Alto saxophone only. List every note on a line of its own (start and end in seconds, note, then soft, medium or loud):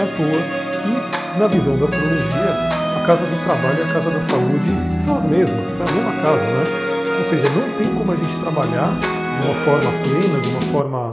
0.00 1.48 C#5 loud
1.93 2.34 C#5 loud
2.32 2.73 E5 loud
2.72 3.11 D#5 loud
3.11 4.65 C#5 loud
5.87 6.28 F#4 loud
6.27 7.05 A#4 loud
7.06 7.47 A#4 loud
7.45 8.06 G#4 medium
9.03 9.44 F#4 loud
9.42 9.84 A#4 loud
9.82 10.61 G#4 medium